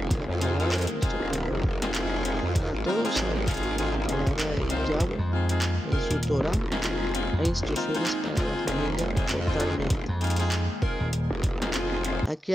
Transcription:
Already playing: ambient pad D#3 G#3 C4 F4
0.10 wobble bass F1, ambient pad A#4, kick, closed hi-hat
0.28 wobble bass F2
0.41 horn section C4 D#4 F4 G#4, closed hi-hat
0.59 horn section C4 D#4 F4 G#4, closed hi-hat
0.72 clap, closed hi-hat
0.75 closed hi-hat
0.78 closed hi-hat
0.81 closed hi-hat
0.87 closed hi-hat
1.02 horn section C4 D#4 F4 G#4, kick, closed hi-hat
1.20 wobble bass D#1
1.33 closed hi-hat
1.50 wobble bass F1
1.63 kick
1.82 horn section C4 D#4 F4 G#4, snare, closed hi-hat
1.94 horn section C4 D#4 F4 G#4, clap, closed hi-hat
2.25 horn section C4 D#4 F4 G#4, closed hi-hat
2.42 wobble bass F2
2.55 kick, closed hi-hat
2.73 wobble bass G#1
2.86 horn section C4 D#4 F4 A#4
3.04 horn section C4 D#4 F4 G#4, closed hi-hat
3.16 wobble bass G#1, clap, closed hi-hat
3.36 snare
3.47 horn section C4 D#4 F4 G#4, kick, clap, closed hi-hat
3.51 closed hi-hat
3.54 closed hi-hat
3.57 closed hi-hat
3.63 closed hi-hat
3.78 horn section C4 D#4 F4 G#4, closed hi-hat
4.08 wobble bass F1, horn section C4 D#4 F4 G#4, closed hi-hat
4.26 wobble bass F1, kick, closed hi-hat
4.38 wobble bass F1, clap, closed hi-hat
4.57 wobble bass C2, kick
4.70 horn section C4 D#4 F4 C5, closed hi-hat
4.87 wobble bass F1
5.00 wobble bass F1, ambient pad A#3 F4, kick, closed hi-hat
5.18 slap bass F2
5.31 horn section C4 D#4 F4 G#4
5.49 horn section C4 D#4 F4 G#4, closed hi-hat
5.62 clap, closed hi-hat
5.92 horn section C4 D#4 F4 G#4, digital synth lead A#4, kick
6.10 slap bass D#1, closed hi-hat
6.23 closed hi-hat
6.41 wobble bass F1
6.53 kick, closed hi-hat
6.72 horn section C4 D#4 F4 G#4, snare, closed hi-hat
6.84 horn section C4 D#4 F4 G#4, digital synth lead F4, clap, closed hi-hat
7.03 digital synth lead F4
7.15 horn section C4 D#4 F4 G#4, closed hi-hat
7.33 slap bass F2
7.45 kick, closed hi-hat
7.63 wobble bass G#1
7.76 horn section C4 D#4 F4 A#4, closed hi-hat
7.94 horn section C4 D#4 F4 G#4, digital synth lead D#4, closed hi-hat
8.07 clap, closed hi-hat
8.25 snare
8.37 horn section C4 D#4 F4 G#4, digital synth lead F4, kick, clap, closed hi-hat
8.67 wobble bass F1, horn section C4 D#4 F4 G#4, closed hi-hat
8.99 closed hi-hat
9.17 horn section C4 D#4 F4 G#4, kick, closed hi-hat
9.29 wobble bass F2, clap, closed hi-hat
9.47 horn section C4 D#4 F4 G#4, digital synth lead F4, kick
9.60 digital synth lead F4, closed hi-hat
9.78 wobble bass F1
9.90 wobble bass F1, ambient pad G#4, kick, closed hi-hat
10.08 slap bass F2
10.21 horn section C4 D#4 F4 G#4, closed hi-hat
10.24 closed hi-hat
10.27 closed hi-hat
10.30 closed hi-hat
10.36 horn section C4 D#4 F4 G#4, closed hi-hat
10.40 closed hi-hat
10.52 clap, closed hi-hat
10.82 horn section C4 D#4 F4 G#4, digital synth lead A#4, kick
11.00 slap bass D#1
11.13 closed hi-hat
11.30 wobble bass F1
11.43 kick, closed hi-hat
11.61 horn section C4 D#4 F4 G#4, snare, closed hi-hat
11.74 horn section C4 D#4 F4 G#4, digital synth lead F4, clap, closed hi-hat
11.92 digital synth lead F4
12.04 horn section C4 D#4 F4 G#4, closed hi-hat
12.22 slap bass F2

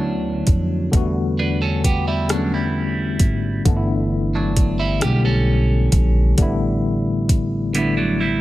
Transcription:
Already playing: upright bass D2, tine electric piano D3 A3 B3 C#4 D4 E4 F#4 C#5, clean electric guitar F#3 D4
0.47 upright bass F2, kick, closed hi-hat
0.91 upright bass E2, tine electric piano D3 G3 A3, kick, closed hi-hat
0.96 tine electric piano B3 F#4
1.39 clean electric guitar D4 B4
1.62 clean electric guitar C#4 A4
1.84 clean electric guitar B3 G4, kick, closed hi-hat
2.08 clean electric guitar G3 E4
2.29 tine electric piano D3 G3 A3, clean electric guitar F#3 D4, cross-stick, closed hi-hat
2.33 tine electric piano B3 C#4
2.54 clean electric guitar G3 E4
3.19 upright bass G#1, kick, closed hi-hat
3.65 upright bass G1, tine electric piano D3 E3 A3 B3, kick, closed hi-hat
3.70 tine electric piano D4
3.76 tine electric piano E4
4.35 clean electric guitar F#3 D4
4.56 kick, closed hi-hat
4.79 clean electric guitar G3 E4
5.00 upright bass B1, tine electric piano D3 G3 A3, clean electric guitar B3 G4, cross-stick, closed hi-hat
5.04 tine electric piano B3 G4
5.25 clean electric guitar C#4 A4
5.92 upright bass A#1, kick, closed hi-hat
6.37 upright bass A1, tine electric piano D3 G3 A3 B3, kick, closed hi-hat
6.42 tine electric piano E4
7.29 kick, closed hi-hat
7.73 tine electric piano D3 G3 A3, clean electric guitar D3 B3, closed hi-hat
7.77 tine electric piano B3 E4
7.97 clean electric guitar F#3 D4
8.20 clean electric guitar G3 E4

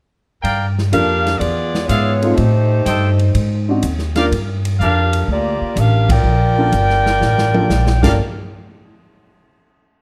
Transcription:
0.42 upright bass G2, trumpet section A#4 D5 F5 G5, kick, ride
0.78 snare
0.92 upright bass F2, upright piano A#3 D4 F4 A4, saxophone section D4 G4 A#4 F5, kick, hi-hat pedal, ride
1.26 snare, ride
1.38 upright bass E2, saxophone section B3 F4 G#4 D5, kick, ride
1.75 snare
1.85 upright bass G#2, saxophone section B3 F4 G#4 C#5, trumpet section G#4 E5
1.89 trumpet section D5 F5, kick, hi-hat pedal, ride
2.22 upright piano A3 C4 D#4 F4, ride
2.35 upright bass A2, saxophone section A3 D#4 G4 C5, kick, ride
2.85 upright bass G2, trumpet section A4 C5 D#5 G5, kick, hi-hat pedal, ride
3.19 ride
3.34 upright bass G#2, kick, ride
3.68 upright piano C4 D4 D#4 F#4
3.83 upright bass D#2, kick, hi-hat pedal, ride
3.99 snare
4.16 upright piano A#3 D4 F4 A#4, trumpet section G4 A#4 D5 F5, snare, ride
4.32 upright bass G2, kick, ride
4.65 ride
4.79 upright bass F2, trumpet section G4 A#4 D5 F5, saxophone section F5, kick, hi-hat pedal
4.83 saxophone section D4 G4 A#4
5.13 ride
5.27 upright bass D2, kick
5.32 saxophone section A#3 F4 G4 D5
5.61 muted upright bass stroke
5.76 upright bass A1, saxophone section D4 G4 A#4 F5, kick, hi-hat pedal, ride
6.09 saxophone section F4 A#4 D5 G5, kick, ride
6.23 upright bass A#1
6.58 upright piano A#3 D4 F4 A4
6.72 upright bass G1, kick, hi-hat pedal, ride
6.90 snare
7.06 snare
7.21 upright bass A1, snare
7.38 snare
7.53 upright piano A#3 D4 F4 A4, high tom
7.69 upright bass A#1, snare, hi-hat pedal
7.87 snare
8.02 upright bass G1, upright piano A#3 D4 F4 A4, saxophone section F4 A#4 D5 G5, trumpet section G4 A#4 D5 F5, kick, snare, crash

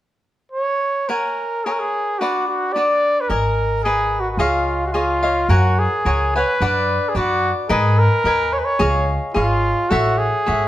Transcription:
0.52 trumpet C#5
1.09 cavaquinho A#4 C#5 F#5 G#5, trumpet A#4
1.65 trumpet G#4, cavaquinho A#4 C#5 F#5 G#5
1.71 trumpet A#4
1.79 trumpet G#4
2.19 cavaquinho D4 B4 D5 F#5, trumpet F#4
2.48 trumpet F#4
2.73 cavaquinho D4 B4 F#5, trumpet D5
2.77 cavaquinho D5
3.21 trumpet B4
3.29 upright bass G#1, trumpet A#4, cavaquinho A#4 D#5 G#5
3.84 trumpet G#4, cavaquinho A#4 B4 D#5 G#5
4.20 trumpet F#4
4.31 trumpet F#4
4.37 upright bass C#2, trumpet F4, cavaquinho G#4 C#5 D#5 F5
4.86 trumpet F#4
4.92 trumpet F4, cavaquinho G#4 C#5 D#5 F5
5.23 cavaquinho C#5 D#5 F5
5.49 upright bass F#2, trumpet F#4, cavaquinho A#4 C#5 F#5 G#5
5.79 trumpet G#4
6.05 upright bass C#2, cavaquinho A#4 C#5 F#5 G#5
6.36 trumpet B4, cavaquinho C#5 F#5 G#5
6.61 upright bass F#2, cavaquinho D4 B4 D5 F#5
7.09 trumpet G#4
7.15 upright bass F#2, cavaquinho D4 B4 D5 F#5, trumpet F#4
7.69 upright bass G#2, trumpet G#4, cavaquinho A#4 B4 D#5 G#5
7.99 trumpet A#4
8.24 upright bass D#2, cavaquinho A#4 B4 D#5 G#5
8.53 trumpet C#5
8.59 trumpet B4
8.65 trumpet C#5
8.79 upright bass C#2, cavaquinho G#4 C#5 D#5 F5
9.34 upright bass G#1, trumpet F4, cavaquinho G#4 C#5 D#5 F5
9.90 upright bass A1, trumpet F#4, cavaquinho A4 C#5 E5 F#5
10.18 trumpet G#4
10.46 upright bass G#1, cavaquinho A4 C#5 E5 F#5

